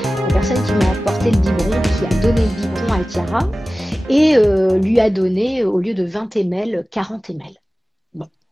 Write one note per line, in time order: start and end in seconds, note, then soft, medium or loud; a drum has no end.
0.04 0.16 C3 medium
0.04 1.03 G#4 loud
0.04 open hi-hat loud
0.17 0.29 C3 medium
0.17 closed hi-hat medium
0.30 0.41 G#1 loud
0.30 0.66 G#3 medium
0.30 0.66 C4 medium
0.30 0.66 D#4 medium
0.30 0.66 C5 medium
0.30 kick loud
0.30 closed hi-hat medium
0.43 closed hi-hat soft
0.43 high conga medium
0.56 0.67 G#2 loud
0.56 open hi-hat loud
0.69 0.80 G#2 medium
0.69 0.95 G#3 medium
0.69 0.95 C4 medium
0.69 0.95 D#4 medium
0.69 0.95 C5 loud
0.69 closed hi-hat medium
0.69 high conga medium
0.82 0.93 G#1 loud
0.82 kick loud
0.82 snare loud
0.82 clap medium
0.82 closed hi-hat medium
0.94 closed hi-hat soft
1.07 1.19 G#2 loud
1.07 1.24 G#3 medium
1.07 1.24 C4 medium
1.07 1.24 D#4 medium
1.07 1.24 F5 loud
1.07 open hi-hat loud
1.20 1.32 G#2 loud
1.20 closed hi-hat medium
1.20 high conga medium
1.33 1.56 D#2 medium
1.33 kick loud
1.33 closed hi-hat medium
1.46 1.63 G3 medium
1.46 1.63 A#3 medium
1.46 1.63 D#4 medium
1.46 1.63 C5 loud
1.46 closed hi-hat soft
1.59 1.71 D#1 loud
1.59 open hi-hat loud
1.72 1.84 D#1 medium
1.72 2.21 G3 medium
1.72 2.21 A#3 medium
1.72 2.21 D#4 medium
1.72 2.21 D#5 loud
1.72 closed hi-hat medium
1.85 1.97 D#2 loud
1.85 kick loud
1.85 snare loud
1.85 clap medium
1.85 closed hi-hat medium
1.98 closed hi-hat soft
1.98 high tom medium
2.11 2.22 D#1 medium
2.11 open hi-hat loud
2.11 mid tom medium
2.11 high conga medium
2.24 2.35 D#1 medium
2.24 2.35 G3 medium
2.24 2.35 A#3 medium
2.24 2.35 D#4 medium
2.24 2.35 D#5 medium
2.24 closed hi-hat medium
2.24 mid tom medium
2.37 2.48 F1 loud
2.37 2.72 G#3 medium
2.37 2.72 C4 medium
2.37 2.72 F4 medium
2.37 2.72 C5 medium
2.37 kick loud
2.37 closed hi-hat medium
2.37 crash medium
2.50 closed hi-hat soft
2.63 2.74 F2 loud
2.63 closed hi-hat medium
2.75 2.87 F2 medium
2.75 3.02 G#3 medium
2.75 3.02 C4 medium
2.75 3.02 F4 medium
2.75 3.02 C5 loud
2.75 closed hi-hat medium
2.89 3.00 F1 loud
2.89 kick loud
2.89 snare loud
2.89 closed hi-hat medium
3.14 3.26 F2 medium
3.14 3.31 G#3 medium
3.14 3.31 C4 medium
3.14 3.31 F4 medium
3.14 3.31 D#5 medium
3.14 closed hi-hat medium
3.27 3.39 F2 loud
3.27 closed hi-hat medium
3.40 3.63 F1 medium
3.40 kick loud
3.40 closed hi-hat medium
3.53 3.70 G#3 medium
3.53 3.70 C4 medium
3.53 3.70 F4 medium
3.53 3.70 D5 medium
3.66 3.78 F2 medium
3.66 closed hi-hat medium
3.79 3.91 F2 medium
3.79 closed hi-hat medium
3.92 4.04 F1 medium
3.92 kick loud
3.92 snare loud
3.92 closed hi-hat medium
4.05 4.21 G#3 medium
4.05 4.21 C4 medium
4.05 4.21 F4 medium
4.05 4.21 C5 medium
4.18 4.29 F2 medium
4.18 closed hi-hat medium
4.31 4.42 F2 medium
4.31 closed hi-hat medium
4.44 4.55 F1 medium
4.44 kick loud
4.44 closed hi-hat medium
4.57 closed hi-hat soft
4.70 4.81 F2 loud
4.70 closed hi-hat medium
4.82 4.94 F2 medium
4.82 closed hi-hat medium
4.95 5.07 F1 loud
4.95 kick loud
4.95 snare loud
4.95 closed hi-hat medium
5.21 5.33 F2 medium
5.21 closed hi-hat medium
5.34 5.46 F2 medium
5.34 closed hi-hat medium
5.47 5.70 F1 medium
5.47 kick loud
5.47 closed hi-hat medium
5.73 5.84 F2 medium
5.73 closed hi-hat medium
5.86 5.97 F2 medium
5.86 closed hi-hat soft
5.99 6.10 F1 medium
5.99 kick loud
5.99 snare loud
5.99 closed hi-hat medium
6.25 6.36 F2 medium
6.25 closed hi-hat medium
6.38 6.49 F2 medium
6.38 closed hi-hat medium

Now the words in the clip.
la personne qui m'a apporté le biberon qui a donné le biberon à Chiara et euh, lui a donné, au lieu de 20 ml, 40 ml.